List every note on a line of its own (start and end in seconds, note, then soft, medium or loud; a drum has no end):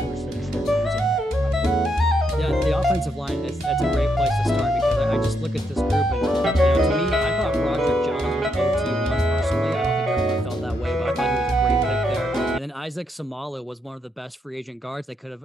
0.00 0.31 E1 medium
0.00 0.48 F#3 medium
0.00 0.49 B3 medium
0.00 0.49 C#4 soft
0.00 0.49 D4 soft
0.00 0.49 G#4 medium
0.32 0.64 F#1 medium
0.32 ride medium
0.53 0.64 F#3 medium
0.53 0.64 B3 medium
0.53 0.64 C#4 medium
0.53 0.64 D4 medium
0.53 0.65 G#4 medium
0.53 ride medium
0.65 0.97 G#1 medium
0.65 0.87 D5 medium
0.65 hi-hat pedal medium
0.86 1.01 E5 medium
0.97 1.16 A1 medium
0.97 1.21 F#5 loud
0.97 ride medium
1.18 1.35 A4 medium
1.18 muted upright bass stroke soft
1.30 1.62 C#2 medium
1.30 1.52 C#5 medium
1.30 hi-hat pedal medium
1.30 ride medium
1.51 1.68 E5 medium
1.51 kick medium
1.51 ride soft
1.63 1.95 E2 medium
1.63 1.81 A3 medium
1.63 1.82 B3 medium
1.63 1.82 C#4 medium
1.63 1.82 E4 medium
1.63 1.82 G#4 medium
1.63 1.87 F#5 medium
1.63 hi-hat pedal medium
1.63 ride medium
1.85 2.01 G#5 loud
1.85 ride soft
1.97 2.27 D#2 medium
1.97 2.13 A#5 loud
1.97 ride medium
2.12 2.23 G5 medium
2.21 2.35 D#5 medium
2.28 2.60 C#2 medium
2.28 hi-hat pedal medium
2.28 ride medium
2.33 2.52 A#4 medium
2.48 2.60 G3 medium
2.48 2.60 C#4 medium
2.48 2.60 D#4 medium
2.48 2.60 F4 medium
2.48 2.61 A#4 medium
2.48 kick medium
2.53 2.65 C5 medium
2.60 2.93 C2 medium
2.60 2.83 C#5 medium
2.60 hi-hat pedal medium
2.60 ride medium
2.82 2.91 F5 loud
2.82 ride medium
2.93 3.26 D2 medium
2.93 ride medium
3.27 3.59 E2 medium
3.27 3.46 F#3 medium
3.27 3.46 C#4 medium
3.27 3.46 D4 medium
3.27 3.46 E4 medium
3.27 3.46 A4 medium
3.27 hi-hat pedal medium
3.27 ride medium
3.48 ride soft
3.60 3.92 C#2 medium
3.60 hi-hat pedal medium
3.60 ride medium
3.64 3.81 F#5 medium
3.79 3.91 F3 medium
3.79 3.91 B3 medium
3.79 3.91 D4 medium
3.79 3.92 E4 medium
3.79 3.92 G#4 medium
3.79 ride soft
3.83 3.98 E5 medium
3.92 4.24 B1 medium
3.92 ride medium
3.97 4.15 D5 medium
4.17 4.32 F5 medium
4.26 4.58 G#1 medium
4.26 hi-hat pedal medium
4.26 ride medium
4.30 4.48 G#5 loud
4.45 4.56 F3 medium
4.45 4.56 B3 medium
4.45 4.57 D4 medium
4.45 4.57 E4 medium
4.45 4.57 G#4 medium
4.45 snare soft
4.49 4.64 E5 medium
4.58 4.90 B1 loud
4.58 ride medium
4.63 4.81 F5 loud
4.78 4.98 D5 loud
4.78 snare soft
4.91 5.23 A1 medium
4.91 ride medium
4.96 5.26 C#5 medium
5.11 5.22 F#3 medium
5.11 5.23 B3 medium
5.11 5.22 C#4 medium
5.11 5.23 E4 medium
5.11 5.23 A4 medium
5.24 5.55 A2 medium
5.24 hi-hat pedal medium
5.24 ride medium
5.45 ride soft
5.56 5.75 F#2 loud
5.56 snare soft
5.56 hi-hat pedal medium
5.56 ride medium
5.76 5.88 G3 medium
5.76 5.87 B3 medium
5.76 5.88 D4 medium
5.76 5.88 F4 medium
5.76 5.88 B4 medium
5.76 muted upright bass stroke soft
5.76 kick medium
5.89 6.08 G2 medium
5.89 6.14 G5 medium
5.89 snare soft
5.89 ride medium
6.10 6.29 B4 medium
6.10 muted upright bass stroke soft
6.10 kick medium
6.21 6.32 F2 medium
6.21 6.40 G3 medium
6.21 6.40 B3 medium
6.21 6.40 D4 medium
6.21 6.40 F4 medium
6.21 6.41 A4 medium
6.21 snare medium
6.27 6.45 D5 medium
6.32 6.43 D2 medium
6.32 snare medium
6.43 6.53 B1 medium
6.43 6.49 G3 medium
6.43 6.51 E5 medium
6.43 mid tom medium
6.54 6.86 D#2 medium
6.54 6.75 F#3 medium
6.54 snare medium
6.54 hi-hat pedal medium
6.59 6.76 C#5 medium
6.74 6.87 F#3 medium
6.74 6.86 G#3 medium
6.74 6.86 C#4 medium
6.74 6.86 D#4 medium
6.74 6.86 E4 medium
6.74 6.87 B4 medium
6.74 kick medium
6.74 crash medium
6.79 6.89 D#5 medium
6.87 7.19 C#2 medium
6.87 7.08 G#3 medium
6.92 7.09 D#5 medium
7.08 7.45 G#3 medium
7.08 kick medium
7.08 ride medium
7.13 7.47 E5 medium
7.21 7.52 A1 medium
7.21 hi-hat pedal medium
7.41 7.75 E3 medium
7.41 kick soft
7.41 ride soft
7.45 7.76 C#5 medium
7.53 7.86 B1 medium
7.53 7.72 B3 medium
7.53 7.72 D#4 medium
7.53 7.72 E4 medium
7.53 7.72 G#4 medium
7.53 hi-hat pedal soft
7.53 ride medium
7.74 8.11 D3 medium
7.74 ride soft
7.79 8.13 B4 medium
7.86 8.18 E2 medium
7.86 8.77 B3 medium
7.86 8.77 D4 medium
7.86 8.78 F#4 medium
7.86 8.78 G#4 medium
7.86 ride medium
8.10 8.21 B2 medium
8.10 8.22 G#4 medium
8.19 8.51 D2 medium
8.19 8.40 B2 medium
8.19 hi-hat pedal soft
8.19 ride medium
8.25 8.41 G#4 medium
8.42 8.47 G#3 medium
8.42 8.49 E5 medium
8.53 8.84 F#2 medium
8.53 8.76 F#3 medium
8.53 hi-hat pedal soft
8.53 ride medium
8.58 8.81 D5 medium
8.73 9.09 G#3 medium
8.73 kick soft
8.73 ride soft
8.79 9.13 D#5 medium
8.85 9.17 A2 medium
8.85 9.34 B3 medium
8.85 9.34 C#4 medium
8.85 9.34 E4 medium
8.85 9.35 G#4 medium
8.85 ride medium
9.06 9.43 G#3 medium
9.06 kick medium
9.06 ride medium
9.11 9.44 E5 medium
9.18 9.50 E2 medium
9.18 hi-hat pedal medium
9.38 9.74 E3 medium
9.38 kick soft
9.38 ride soft
9.43 9.77 C#5 medium
9.50 9.82 G#2 medium
9.50 9.69 B3 medium
9.50 9.69 C#4 soft
9.50 9.70 E4 medium
9.50 9.70 G#4 medium
9.50 hi-hat pedal soft
9.50 ride medium
9.72 10.05 A3 medium
9.72 10.06 F#5 medium
9.72 ride soft
9.84 10.16 B2 medium
9.84 ride soft
10.06 10.36 F#3 medium
10.06 10.36 D#5 medium
10.16 10.48 F#2 medium
10.16 10.35 A3 medium
10.16 10.35 C#4 soft
10.16 10.35 D#4 soft
10.16 10.36 F#4 medium
10.16 snare soft
10.28 snare soft
10.38 floor tom medium
10.49 10.81 D#2 medium
10.49 10.68 A3 soft
10.49 10.68 C#4 soft
10.49 10.69 D#4 soft
10.49 10.69 F#4 medium
10.49 snare soft
10.49 hi-hat pedal medium
10.70 kick medium
10.70 crash medium
10.82 11.13 E2 medium
10.82 11.02 E3 medium
10.87 11.04 B4 medium
11.05 11.10 E3 medium
11.05 11.12 C#5 medium
11.14 11.46 C#2 medium
11.14 11.33 G#3 medium
11.14 11.34 B3 soft
11.14 11.34 C#4 soft
11.14 11.34 F#4 medium
11.14 hi-hat pedal medium
11.14 ride medium
11.18 11.50 B3 medium
11.18 11.54 G#5 medium
11.36 ride soft
11.47 11.80 B1 medium
11.47 11.86 B3 medium
11.47 hi-hat pedal soft
11.47 ride medium
11.52 11.85 F#5 medium
11.68 11.80 B3 medium
11.68 11.80 C4 medium
11.68 11.80 E4 medium
11.68 11.80 G#4 medium
11.68 kick medium
11.68 ride soft
11.81 12.13 G#1 medium
11.81 12.06 G#3 medium
11.81 12.05 E5 medium
11.81 ride medium
12.04 12.19 F#3 medium
12.04 12.18 D5 medium
12.13 12.45 B1 medium
12.13 12.35 E3 medium
12.13 12.39 C5 medium
12.13 hi-hat pedal medium
12.13 ride medium
12.34 12.58 G#3 medium
12.34 12.58 B3 medium
12.34 12.58 C4 medium
12.34 12.58 E4 medium
12.34 12.58 F#4 medium
12.34 12.58 E5 medium
12.34 snare medium
12.34 ride medium
12.46 12.58 C2 medium
12.46 hi-hat pedal medium